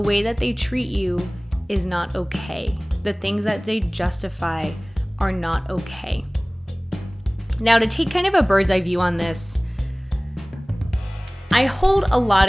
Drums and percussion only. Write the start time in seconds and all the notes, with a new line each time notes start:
0.04 snare, closed hi-hat
0.37 kick, closed hi-hat
0.62 kick, closed hi-hat
0.94 kick, closed hi-hat
1.18 snare, closed hi-hat
1.51 kick, closed hi-hat
1.76 kick, closed hi-hat
2.10 closed hi-hat
2.34 snare, closed hi-hat
2.67 kick, closed hi-hat
2.79 snare
2.91 kick, closed hi-hat
3.24 snare, closed hi-hat
3.48 snare, closed hi-hat
3.81 kick, open hi-hat
4.06 kick, closed hi-hat
4.39 closed hi-hat
4.63 snare, closed hi-hat
4.96 kick, closed hi-hat
5.20 kick, closed hi-hat
5.53 kick, closed hi-hat
5.78 snare, closed hi-hat
6.11 kick, closed hi-hat
6.35 kick, closed hi-hat
6.68 closed hi-hat
6.92 snare, closed hi-hat
7.26 kick, closed hi-hat
7.38 snare
7.50 kick, closed hi-hat
7.82 snare, closed hi-hat
8.07 snare, closed hi-hat
8.41 kick, open hi-hat
8.65 kick, closed hi-hat
8.98 closed hi-hat
9.21 snare, closed hi-hat
9.55 kick, closed hi-hat
9.79 kick, closed hi-hat
10.11 kick, closed hi-hat
10.37 snare
10.53 high tom
10.69 mid tom
10.81 floor tom
10.93 kick, crash
11.27 ride
11.50 snare, ride
11.84 ride
11.96 snare
12.08 kick, ride
12.40 kick, ride